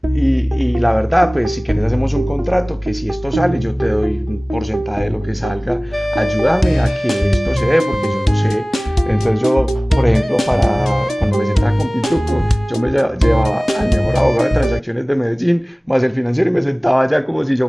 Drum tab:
CC |-------|-------|-------|-------|
HH |-------|-------|-------|-------|
SD |-------|-------|-------|-------|
BD |-------|-------|-------|-------|

CC |x------|-------|-------|-------|
HH |-xxxxxx|xxxxxxx|xxxxxxx|xxxxxxx|
SD |--o----|--o--o-|--o----|--o----|
BD |o--o---|o--o---|o--o---|o---o--|

CC |-------|
HH |xxxxxxx|
SD |--o----|
BD |o--o---|